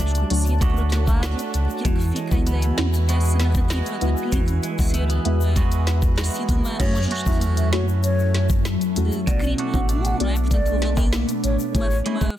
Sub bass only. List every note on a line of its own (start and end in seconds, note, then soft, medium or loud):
0.00 0.24 C#2 loud
0.30 1.35 D2 loud
1.54 1.67 C#2 loud
1.85 2.12 E2 loud
2.31 2.72 D2 medium
2.78 3.82 E2 medium
4.01 4.15 D2 medium
4.32 4.59 E2 loud
4.79 5.19 D2 medium
5.25 6.29 E2 medium
6.49 6.62 D2 loud
6.80 7.07 F#2 loud
7.26 7.74 E2 medium
7.73 8.77 F#2 medium
8.96 9.10 E2 loud
9.27 9.54 B1 loud
9.74 10.14 A1 medium
10.20 11.24 B1 medium
11.44 11.57 A1 medium
11.75 12.02 A1 loud
12.21 12.30 G#1 medium